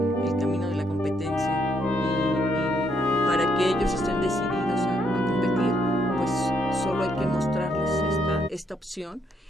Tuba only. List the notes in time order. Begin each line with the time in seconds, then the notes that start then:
0.13 G2
0.70 G2
1.26 C2
2.90 C2
4.50 B1
6.10 C2
7.17 D2
7.71 D#2